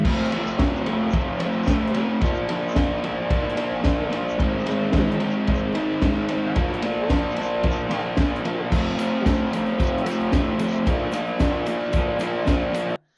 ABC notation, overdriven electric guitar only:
X:1
M:4/4
L:1/8
Q:1/4=111
K:Bb
V:1 name="Overdriven electric guitar" clef=bass
[F,,C,F,A,C] [F,,C,F,A,C] [F,,C,F,A,C] [F,,C,F,A,C] [F,,C,F,A,C] [F,,C,F,A,C] [F,,C,F,A,C] [F,,C,F,A,C] | [B,,F,B,D] [B,,F,B,D] [B,,F,B,D] [B,,F,B,D] [B,,F,B,D] [B,,F,B,D] [B,,F,B,D] [B,,F,B,D] | [_A,,E,_A,CE] [A,,E,A,CE] [A,,E,A,CE] [A,,E,A,CE] [A,,E,A,CE] [A,,E,A,CE] [A,,E,A,CE] [A,,E,A,CE] | [B,,F,B,D] [B,,F,B,D] [B,,F,B,D] [B,,F,B,D] [B,,F,B,D] [B,,F,B,D] [B,,F,B,D] [B,,F,B,D] |
[F,,C,F,A,C] [F,,C,F,A,C] [F,,C,F,A,C] [F,,C,F,A,C] [F,,C,F,A,C] [F,,C,F,A,C] [F,,C,F,A,C] [F,,C,F,A,C] | [B,,F,B,D] [B,,F,B,D] [B,,F,B,D] [B,,F,B,D] [B,,F,B,D] [B,,F,B,D] [B,,F,B,D] [B,,F,B,D] |]